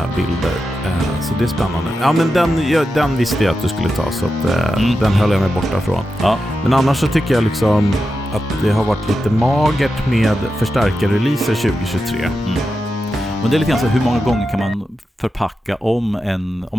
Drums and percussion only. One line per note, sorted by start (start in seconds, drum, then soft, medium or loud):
0.14 shaker medium
0.29 snare soft
0.42 kick loud
0.42 crash medium
0.42 shaker loud
0.73 shaker medium
1.00 kick medium
1.00 snare medium
1.00 closed hi-hat medium
1.00 shaker medium
1.16 shaker soft
1.30 shaker medium
1.58 kick medium
1.58 closed hi-hat medium
1.58 shaker loud
1.88 shaker medium
2.15 snare loud
2.15 closed hi-hat medium
2.15 shaker loud
2.31 shaker soft
2.45 kick loud
2.45 shaker medium
2.74 closed hi-hat medium
2.74 shaker loud
3.03 kick medium
3.03 shaker medium
3.17 shaker soft
3.30 kick medium
3.30 snare loud
3.30 closed hi-hat medium
3.30 shaker loud
3.46 shaker soft
3.60 shaker medium
3.89 kick loud
3.89 closed hi-hat medium
3.89 shaker loud
4.18 shaker medium
4.46 snare loud
4.46 closed hi-hat medium
4.46 shaker medium
4.60 shaker soft
4.74 kick medium
4.74 shaker medium
4.90 shaker soft
5.04 kick loud
5.04 crash medium
5.04 shaker medium
5.33 shaker medium
5.62 kick medium
5.62 snare loud
5.62 closed hi-hat medium
5.62 shaker loud
5.77 shaker soft
5.92 shaker medium
6.19 kick medium
6.19 closed hi-hat medium
6.19 shaker medium
6.50 shaker medium
6.77 snare loud
6.77 closed hi-hat medium
6.77 shaker loud
6.92 shaker soft
7.06 kick loud
7.06 shaker medium
7.34 closed hi-hat medium
7.34 shaker loud
7.66 shaker medium
7.93 kick medium
7.93 snare loud
7.93 closed hi-hat medium
7.93 shaker medium
8.08 shaker soft
8.50 kick medium
8.50 closed hi-hat medium
8.50 shaker medium
8.80 shaker medium
9.08 snare loud
9.08 closed hi-hat medium
9.08 shaker medium
9.23 shaker soft
9.66 kick loud
9.66 crash medium
9.66 shaker loud
9.96 shaker medium
10.24 kick medium
10.24 snare loud
10.24 closed hi-hat medium
10.24 shaker loud
10.39 shaker soft
10.53 shaker medium
10.81 kick medium
10.81 closed hi-hat medium
10.81 shaker loud
11.10 shaker medium
11.39 snare loud
11.39 closed hi-hat medium
11.39 shaker loud
11.69 kick loud
11.69 shaker medium
11.84 snare soft
11.97 closed hi-hat medium
11.97 shaker loud
12.13 shaker soft
12.27 kick medium
12.27 shaker medium
12.42 shaker soft
12.56 kick medium
12.56 snare loud
12.56 closed hi-hat medium
12.56 shaker loud
12.72 shaker soft
12.85 shaker medium
13.14 kick loud
13.14 closed hi-hat medium
13.14 shaker medium
13.43 shaker medium
13.58 shaker soft
13.72 snare medium
13.72 shaker medium
13.87 high tom medium
13.87 shaker soft
14.00 mid tom medium
14.00 shaker medium
14.15 floor tom medium
14.15 shaker soft
14.29 kick medium
14.29 floor tom medium
14.58 mid tom medium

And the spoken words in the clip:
Eh, bilder. Eh, så det är spännande. Ja, men den, ja, den visste jag att du skulle ta, så att, eh, mm. den höll jag mig borta från. Ja. Men annars så tycker jag liksom att det har varit lite magert med förstärkarreleaser 2023. Mm. Men det är lite grann så, hur många gånger kan man förpacka om en, om